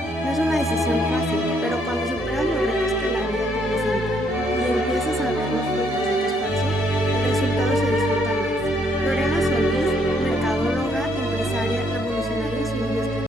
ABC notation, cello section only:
X:1
M:4/4
L:1/16
Q:1/4=55
K:Dm
V:1 name="Cello section"
E6 F2 G4 A4 | ^F4 _E F G2 A4 B3 A | G6 F2 E F G F E D ^C2 |]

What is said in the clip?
no es una decisión fácil, pero cuando superas los retos que la vida te presenta y empiezas a ver los frutos de tu esfuerzo, el resultado se disfruta más. Lorena Solís, mercadóloga, empresaria, revolucionaria en su industria,